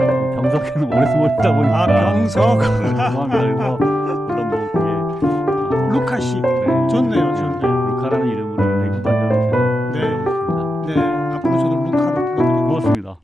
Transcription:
grand piano
Already playing: C3
0.01 D5
0.09 C5
0.44 D5
0.90 B2 E5
0.97 F5
1.06 E5
1.38 A2 F5
1.64 E5
1.87 G2 D5
2.35 A2 C5
2.61 B4
2.84 B2
3.32 C3 A4
3.80 D3 G4
4.29 F4
4.52 A4
4.74 E3 G4
5.22 D3 F4
5.48 G4
5.70 C3 A4
5.95 B4
6.19 B2
6.44 C5
6.66 C3 E4
7.15 D3 F4
7.62 B2 G4
8.11 A4
8.58 G2 B4
9.05 A2 D5
9.30 C5
9.52 B2 B4
10.02 A4
10.26 G4
10.48 E3
10.95 D3 F4
11.44 C3 E4
11.93 D4
12.16 F#4
12.38 B2 E4
12.84 A2 D4

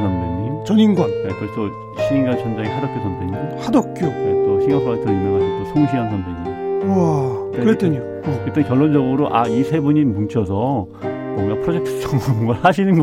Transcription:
steel-string acoustic guitar
Already playing: A2 A4
0.97 A#4
1.30 C5
1.96 A2 D#5
2.30 A#2 G4
2.63 C3 A4
3.32 A#3 D#4
4.03 G4
4.70 A#4
5.07 G4
5.39 F3 A4
5.76 F4
6.10 C4
6.45 G4
6.81 G2
7.53 A#3 D4
8.23 G2 A#3 D4 A#4
8.59 A#3 D4 A#4
8.93 A#3
9.27 G4
9.44 A#4
11.01 C3 C4 D#4 G4
11.37 C4 D#4 G4
11.72 C4
12.06 A4

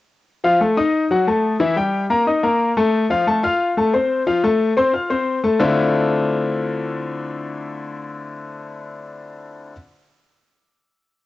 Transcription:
grand piano
0.44 F3 F4 F5
0.61 A3 A4 A5
0.77 D#4 D#5 D#6
1.11 F#3 F#4 F#5
1.27 A3 A4 A5
1.60 E3 E4 E5
1.76 G3 G4 G5
2.10 A#3 A#4 A#5
2.27 D#4 D#5 D#6
2.43 A#3 A#4 A#5
2.77 A3 A4 A5
3.10 F3 F4 F5
3.27 A3 A4 A5
3.43 F4 F5 F6
3.77 A3 A4 A5
3.93 C4 C5 C6
4.26 F3 F4 F5
4.43 A3 A4 A5
4.77 C4 C5 C6
4.93 F4 F5 F6
5.10 C4 C5 C6
5.44 A3 A4 A5
5.59 D3 A3 C4 D4 E4 F4

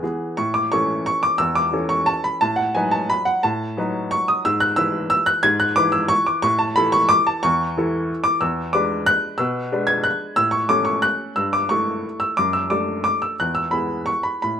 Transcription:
upright piano
0.03 E3 B3 G#4
0.37 A2 C#6
0.54 D6
0.72 E3 C#4 A4 C#6
1.06 C#6
1.23 D6
1.38 E2 E6
1.55 D6
1.73 E3 C#4 A4
1.89 C#6
2.06 A5
2.24 B5
2.41 A2 A5
2.56 F#5
2.75 F#3 D#4 B4 G#5
2.91 A5
3.10 B5
3.25 F#5
3.43 A2 A5
3.77 F#3 D#4 B4
4.11 C#6
4.28 D#6
4.45 G#2 E6
4.60 F#6
4.76 E3 E4 B4 E6
5.10 E6
5.26 F#6
5.43 G#2 G#6
5.60 F#6
5.76 E3 E4 B4 D6
5.92 E6
6.08 C#6
6.27 D6
6.42 A2 C#6
6.59 A5
6.76 E3 E4 A4 B5
6.92 C#6
7.09 D6
7.27 A5
7.43 E2 C#6
7.77 E3 E4 A4
8.24 D6
8.41 E2 E6
8.73 G#3 D4 B4 D6
9.06 F#6
9.38 B2 E6
9.72 G#3 D4 B4
9.87 G#6
10.04 F#6
10.36 A2 E6
10.51 C#6
10.69 A3 C#4 A4 D6
10.85 C#6
11.02 F#6
11.36 G2 E6
11.53 D6
11.69 A3 E4 A4 C#6
12.20 E6
12.37 F#2 D6
12.53 E6
12.70 A3 D4 A4 D6
13.04 D6
13.22 E6
13.40 E2 F#6
13.55 E6
13.71 B3 E4 G#4 B5
14.06 C#6
14.23 B5
14.42 A2 B5

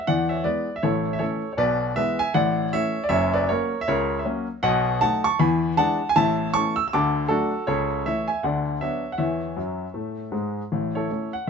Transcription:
grand piano
0.07 E2 E3 D5 F#5
0.29 C#5 E5
0.44 E3 G#3 B3 B4 D5
0.76 E5
0.83 A1 A2 A4 C#5
1.13 E5
1.19 E3 A3 C#4 A4 C#5
1.53 C#5
1.57 B1 B2 B4 D5
1.96 E3 G#3 B3 B4 E5
2.19 E5 G#5
2.34 A1 A2 D5 F#5
2.73 E3 A3 C#4 C#5 E5
3.04 D5
3.09 F#1 F#2 C#5 E5
3.33 B4 D5
3.49 F#3 A#3 C#4 A#4 C#5
3.81 E5
3.88 C#2 C#3 A#4 C#5
4.19 E5
4.25 F#3 A#3 C#4
4.63 B1 B2 D#5 F#5
5.01 F#3 A3 D#4 F#5 A5
5.24 A5 C#6
5.39 E2 E3 G#5 B5
5.77 E3 G#3 D4 F#5 A5
6.09 G#5
6.16 A1 A2 E5 A5
6.54 E3 A3 C#4 A5 C#6
6.76 E6
6.88 E6
6.93 D2 D3 A5 D6
7.28 F#3 A3 D4 F#4 A4
7.67 C#2 C#3 A4 C#5
8.06 E3 A3 E4 C#5 E5
8.28 E5 G#5
8.43 D2 D3 D5 F#5
8.81 F#3 B3 D4 C#5 E5
9.12 F#5
9.18 E2 E3 C#5 E5
9.56 F#2 F#3
9.94 A2 A3
10.32 G#2 G#3
10.72 A1 A2
10.95 E4 A4 C#5
11.11 A3 C#4 E4
11.33 F#5

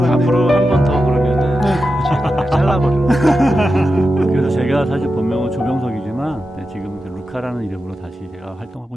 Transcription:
grand piano
Already playing: B2
0.08 D4
0.28 B4
0.49 D5
0.72 C#2
0.94 F#4
1.16 B4
1.38 F#5
1.60 G#5
1.82 B5
2.05 F#5
2.29 B4
2.52 C#2
2.77 F4
3.03 B4
3.28 F5
3.51 F#2
3.74 C#3
3.97 F#3
4.23 A3
4.49 C#4
4.75 F#4
5.02 A4
5.31 C#5
5.60 F#5

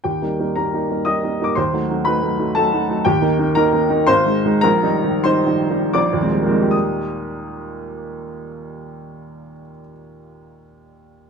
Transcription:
grand piano
0.04 D#2 G4 G5
0.22 G3 A#3 D#4
0.39 G3 A#3 D#4
0.56 G3 A#3 D#4 A#4 A#5
0.73 G3 A#3 D#4
0.90 G3 A#3 D#4
1.05 G3 A#3 D#4 D#5 D#6
1.23 G3 A#3 D#4
1.40 G3 A#3 D#4 D6
1.55 D#2 C5 C6
1.73 F#3 A3 D#4
1.90 F#3 A3 D#4
2.05 F#3 A3 D#4 B4 B5
2.22 F#3 A3 D#4
2.39 F#3 A3 D#4
2.55 F#3 A3 D#4 A4 A5
2.73 F#3 A3 D#4
2.89 F#3 A3 D#4
3.05 D#2 G4 G5
3.21 D#3 A#3 D#4
3.39 D#3 A#3 D#4
3.55 D#3 A#3 D#4 A#4 A#5
3.73 D#3 A#3 D#4
3.89 D#3 A#3 D#4
4.07 G#1 C5 C6
4.26 D#3 G#3 D#4
4.45 D#3 G#3 D#4
4.61 A#1 A#4 A#5
4.83 D#3 G3 D#4
5.03 D#3 G3 D#4
5.24 D#3 G3 D#4 C5 C6
5.46 D#3 G3 D#4
5.70 D#3 G3 D#4
5.93 A#1 D5 D6
6.13 D#2
6.21 A#2 F3 G#3 C4
6.33 G3
6.42 F3 A#3
6.46 G#3 C4
6.52 D#4
6.62 G4
6.71 D#6

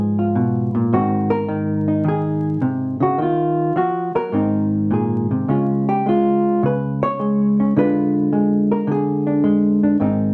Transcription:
hollow-body jazz guitar
Already playing: G#2 F3 B3 F4 G#4
0.19 F4
0.35 B2
0.75 A#2
0.93 G#2 D#3 C4 F#4
1.30 A#4
1.48 D#3
1.88 D#4
2.04 D#3 G#4
2.62 C3
3.00 C#3 F#4
3.18 D#3 F4
3.76 F3 F#4
4.15 F#3 A#4
4.32 G#2 D#3 C4 D#4
4.91 A#2 G#4
5.31 C3
5.48 C#3 G#3 C#4 F4
5.89 G4
6.06 G#3 F4
6.63 C#3 B4
7.03 C#5
7.19 G#3
7.60 C#4
7.76 D3 G#3 D4 F4 B4
8.33 G#3
8.72 A#4
8.87 D3
8.92 G#4
9.27 D4
9.44 G#3
9.83 D4
10.00 G#2 D#3 C4 D#4

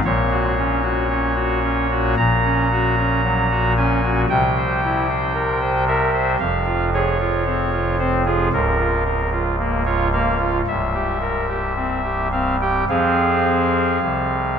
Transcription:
pipe organ
0.04 A#1 A#2 C#5
0.31 F#4
0.58 C#4
0.83 F#4
1.10 C#4
1.35 F#4
1.62 C#4
1.91 F#4
2.17 A#1 A#2 A#5
2.44 C#4
2.72 F#4
2.97 C#4
3.24 F#3
3.50 F#4
3.77 C#4 G#5
4.03 F#4
4.29 C2 C3 G5
4.57 C5
4.83 E4
5.09 C5
5.35 A#4
5.61 C5
5.88 A#4 E5
6.14 C5
6.39 F1 F2 F5
6.66 F4
6.94 G#4 C#5
7.20 F4
7.45 C4
7.72 F4
7.99 C4 C5
8.26 F4 G#4
8.53 C#1 C#2 A#4
8.80 F4
9.06 A#4
9.32 F4
9.59 A#3
9.85 F4 C#5
10.13 A#3 F5
10.39 F4
10.67 C1 C2 E5
10.94 G4
11.21 A#4
11.48 G4
11.76 C4
12.04 G4
12.32 C4 F5
12.61 G4 G5
12.89 F2 F3 C4 G#4 F5
14.02 C2 C3

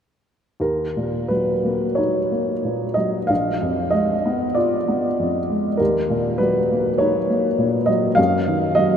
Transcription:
upright piano
0.60 D#2 A#4
0.97 A#2
1.28 F#3 B4
1.64 A#3
1.95 D#4 C#5
2.32 A#3
2.65 A#2
2.94 F#3 D#5
3.27 A#1 F5
3.62 F2
3.90 G#3 D#5
4.26 B3
4.55 F4 D5
4.88 B3
5.19 F2
5.50 G#3
5.77 D#2 A#4
6.10 A#2
6.38 F#3 B4
6.71 A#3
6.98 D#4 C#5
7.30 A#3
7.58 A#2
7.86 F#3 D#5
8.15 F#2 F5
8.47 D#3
8.75 F#3 D#5

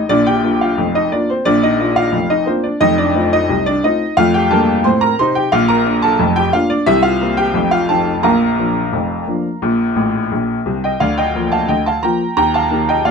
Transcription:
upright piano
0.09 A#1 A#2 D4 D5
0.27 G4 G5
0.44 A#3 D4 F4
0.61 F4 F5
0.78 F1 F2
0.95 D#4 D#5
1.12 A#3 D4 F4 D5
1.30 C4 C5
1.45 A#1 A#2 D4 D5
1.63 D#4 D#5
1.80 A#3 D4 F4
1.96 F4 F5
2.12 F1 F2
2.30 D#4 D#5
2.46 A#3 C4 D4 F4 C5
2.64 D4 D5
2.81 F1 F2 D#4 D#5
2.98 D4 D5
3.14 A3 C4 F4
3.33 D#4 D#5
3.49 C2 C3
3.66 D4 D5
3.84 A3 C4 D#4 F4 D#5
4.17 F2 A3 F4 F5
4.34 G4 G5
4.51 G2 A#3 A4 A5
4.84 A2 C4 C5 C6
5.01 A#4 A#5
5.19 C3 D#4 C5 C6
5.35 G4 G5
5.52 A#1 A#2 F4 F5
5.68 A#4 A#5
5.85 A#3 D4
6.02 A4 A5
6.19 F1 F2
6.36 G4 G5
6.53 A#3 D4 F4 F5
6.70 D4 D5
6.86 C2 C3 E4 E5
7.03 F4 F5
7.21 G3 A#3 C4
7.37 G4 G5
7.54 F1 F2
7.71 F4 F5
7.89 F3 C4 D#4 A4 A5
8.23 A#1 A#2 A#4 F5 A#5
8.58 F3 A#3 D4
8.93 F1 F2
9.27 F3 A#3 D4
9.62 A#1 A#2
9.96 A1 A2
10.32 A#1 A#2
10.66 C2 C3
10.84 D#5 G5
11.00 D2 D5 F5
11.18 D#5 G5
11.35 F3 A#3 F4
11.52 F5 A5
11.69 D2 D#5 G5
11.86 F5 A5
12.03 F3 A#3 F4 G5 A#5
12.37 D#2 G5 A#5
12.54 F5 A5
12.71 D#3 A#3 G4
12.89 D#5 G5
13.05 A#2 D5 F5

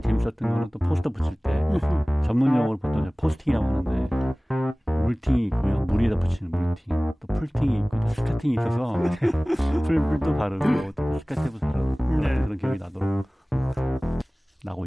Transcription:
analog synth bass
0.05 A#1
0.44 A#2
0.81 F2
1.19 D#2
1.45 C#2
1.57 D#2
1.82 D2
2.08 D2
2.46 D3
2.84 D2
3.23 D#2
3.48 D2
3.60 C2
3.86 B1
4.12 C2
4.50 C3
4.87 D#2
5.26 C2
5.52 A#1
5.64 C2
5.89 E1
6.14 F1
6.53 F2
6.90 D#2
7.29 G#1
7.55 A#1
7.67 G#1
7.93 A1
8.18 A#1
8.57 A#2
8.94 F2
9.33 D#2
9.59 C#2
9.71 D#2
9.96 D2
10.21 D2
10.61 D3
10.98 D2
11.37 D#2
11.62 D2
11.74 C2
12.00 B1
12.25 C2
12.64 C3
13.01 G2
13.52 C2
13.77 C2
14.02 E1

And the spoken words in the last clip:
재밌었던 거는 또 포스터 붙일 때 음흠. 전문 용어로 보통 저 포스팅이라고 하는데 물팅이 있고요. 물 위에다 붙이는 물팅, 또 풀팅이 있고 또 스카팅이 있어서 풀불도 바르고 또 스카치테이프 달았던 네. 그런 기억이 나도록 음, 나고